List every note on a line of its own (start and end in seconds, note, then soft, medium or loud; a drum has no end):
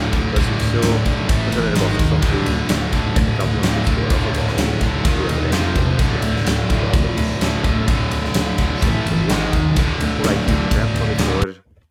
0.00 0.10 D2 medium
0.00 0.11 D2 medium
0.00 0.11 A2 medium
0.00 0.12 A2 medium
0.00 0.11 D3 medium
0.00 0.12 D3 loud
0.12 0.28 D1 medium
0.12 0.33 D2 medium
0.12 0.33 A2 medium
0.12 0.34 D3 loud
0.12 kick medium
0.12 ride medium
0.35 0.51 D1 loud
0.35 0.57 D2 medium
0.35 0.58 A2 medium
0.35 0.58 D3 medium
0.35 kick loud
0.35 ride medium
0.58 0.75 D1 medium
0.58 0.80 D2 medium
0.58 0.80 A2 medium
0.58 ride medium
0.82 0.97 D1 medium
0.82 1.03 D2 medium
0.82 1.03 A2 medium
0.82 snare loud
0.82 ride loud
1.04 1.21 A#1 medium
1.04 1.27 D2 medium
1.04 1.27 A2 medium
1.04 1.28 D3 medium
1.04 kick medium
1.04 ride medium
1.28 1.44 A1 loud
1.28 1.50 A2 medium
1.28 1.50 E3 medium
1.28 1.51 A3 loud
1.28 kick loud
1.28 ride loud
1.51 1.67 G1 medium
1.51 1.73 A2 medium
1.51 1.73 E3 medium
1.51 ride medium
1.74 1.90 G#1 medium
1.74 1.97 G#2 medium
1.74 1.97 D#3 medium
1.74 1.98 G#3 medium
1.74 snare loud
1.74 ride medium
1.98 2.14 D#1 medium
1.98 2.20 G#2 medium
1.98 2.20 D#3 medium
1.98 kick medium
1.98 ride medium
2.21 2.38 D1 loud
2.21 2.44 D2 medium
2.21 2.44 A2 medium
2.21 2.45 D3 medium
2.21 kick loud
2.21 ride medium
2.45 2.61 D1 medium
2.45 2.67 D2 medium
2.45 2.67 A2 medium
2.45 ride medium
2.68 2.84 D1 medium
2.68 2.90 D2 medium
2.68 2.90 A2 medium
2.68 snare loud
2.68 ride loud
2.91 3.08 D1 medium
2.91 3.14 D2 medium
2.91 3.14 A2 medium
2.91 3.15 D3 loud
2.91 kick medium
2.91 ride medium
3.15 3.31 D1 loud
3.15 3.37 D2 medium
3.15 3.38 A2 medium
3.15 kick loud
3.15 ride medium
3.40 3.55 D1 medium
3.40 3.61 D2 medium
3.40 3.61 A2 medium
3.40 ride medium
3.62 3.78 D1 medium
3.62 3.85 D2 medium
3.62 3.85 A2 medium
3.62 3.86 D3 medium
3.62 snare loud
3.62 ride medium
3.86 4.02 D1 medium
3.86 4.08 D2 medium
3.86 4.08 A2 medium
3.86 4.09 D3 loud
3.86 kick medium
3.86 ride medium
4.10 4.25 D1 medium
4.10 4.32 D2 medium
4.10 4.32 A2 medium
4.10 4.33 D3 medium
4.10 kick loud
4.10 ride medium
4.33 4.48 D1 medium
4.33 4.55 D2 medium
4.33 4.55 A2 medium
4.33 ride medium
4.47 snare soft
4.57 4.72 D1 medium
4.57 4.79 D2 medium
4.57 4.79 A2 loud
4.57 snare loud
4.57 ride loud
4.81 4.96 D1 medium
4.81 5.03 D2 medium
4.81 5.04 A2 medium
4.81 5.04 D3 medium
4.81 kick medium
4.81 ride medium
5.05 5.19 D#1 loud
5.05 5.27 D#2 loud
5.05 5.27 A#2 medium
5.05 5.28 D#3 loud
5.05 kick loud
5.05 ride loud
5.27 5.52 D#1 medium
5.27 5.50 D#2 medium
5.27 5.50 A#2 medium
5.27 ride medium
5.51 5.66 F1 medium
5.51 5.74 F2 medium
5.51 5.74 C3 medium
5.51 5.74 F3 medium
5.51 snare loud
5.51 ride medium
5.75 5.90 E1 medium
5.75 5.97 F2 medium
5.75 5.97 C3 medium
5.75 kick medium
5.75 ride medium
5.98 6.14 D1 loud
5.98 6.21 D2 medium
5.98 6.21 A2 medium
5.98 6.21 D3 medium
5.98 kick loud
5.98 ride medium
6.22 6.37 D1 medium
6.22 6.44 D2 medium
6.22 6.44 A2 medium
6.22 ride medium
6.36 snare soft
6.45 6.61 D1 medium
6.45 6.67 D2 medium
6.45 6.67 A2 medium
6.45 snare loud
6.45 ride medium
6.69 6.85 D1 medium
6.69 6.92 D2 medium
6.69 6.92 A2 medium
6.69 6.92 D3 medium
6.69 kick medium
6.69 ride medium
6.93 7.08 D1 medium
6.93 7.15 D2 medium
6.93 7.15 A2 medium
6.93 kick loud
6.93 ride medium
7.16 7.32 D1 medium
7.16 7.38 D2 medium
7.16 7.38 A2 medium
7.16 ride medium
7.40 7.55 D1 medium
7.40 7.62 D2 medium
7.40 7.63 A2 medium
7.40 7.63 D3 loud
7.40 snare loud
7.40 ride medium
7.62 7.79 D1 medium
7.62 7.85 D2 medium
7.62 7.85 A2 medium
7.62 7.85 D3 medium
7.62 kick medium
7.62 ride medium
7.88 8.03 D1 loud
7.88 8.09 D2 medium
7.88 8.10 A2 medium
7.88 8.10 D3 medium
7.88 kick loud
7.88 ride medium
8.11 8.27 D1 medium
8.11 8.32 D2 medium
8.11 8.32 A2 medium
8.11 ride medium
8.24 snare soft
8.34 8.50 D1 medium
8.34 8.56 D2 medium
8.34 8.56 A2 medium
8.34 snare loud
8.34 ride loud
8.58 8.73 D1 medium
8.58 8.80 D2 medium
8.58 8.79 A2 medium
8.58 8.81 D3 medium
8.58 kick medium
8.58 ride medium
8.80 8.97 A1 loud
8.80 9.03 A2 medium
8.80 9.04 E3 loud
8.80 9.04 A3 loud
8.80 kick loud
8.80 ride medium
9.05 9.20 G1 medium
9.05 9.26 A2 medium
9.05 9.26 E3 medium
9.05 ride medium
9.28 9.43 G#1 medium
9.28 9.50 G#2 medium
9.28 9.51 D#3 medium
9.28 9.51 G#3 medium
9.28 snare loud
9.28 ride loud
9.52 9.68 D#1 medium
9.52 9.73 G#2 medium
9.52 9.74 D#3 medium
9.52 kick medium
9.52 ride medium
9.75 9.92 D1 loud
9.75 9.98 D2 medium
9.75 9.98 A2 medium
9.75 9.98 D3 medium
9.75 kick loud
9.75 ride medium
9.99 10.14 D1 medium
9.99 10.21 D2 medium
9.99 10.21 A2 medium
9.99 ride medium
10.23 10.38 D1 medium
10.23 10.44 D2 medium
10.23 10.45 A2 medium
10.23 snare loud
10.23 ride loud
10.46 10.62 D1 loud
10.46 10.69 D2 medium
10.46 10.69 A2 loud
10.46 10.69 D3 loud
10.46 kick medium
10.46 ride medium
10.70 10.86 D1 medium
10.70 10.92 D2 medium
10.70 10.92 A2 medium
10.70 kick loud
10.70 ride loud
10.94 11.09 D1 medium
10.94 11.16 D2 medium
10.94 11.16 A2 medium
10.94 ride medium
11.18 11.33 D1 medium
11.18 11.40 D2 medium
11.18 11.40 A2 medium
11.18 11.41 D3 medium
11.18 snare loud
11.18 ride loud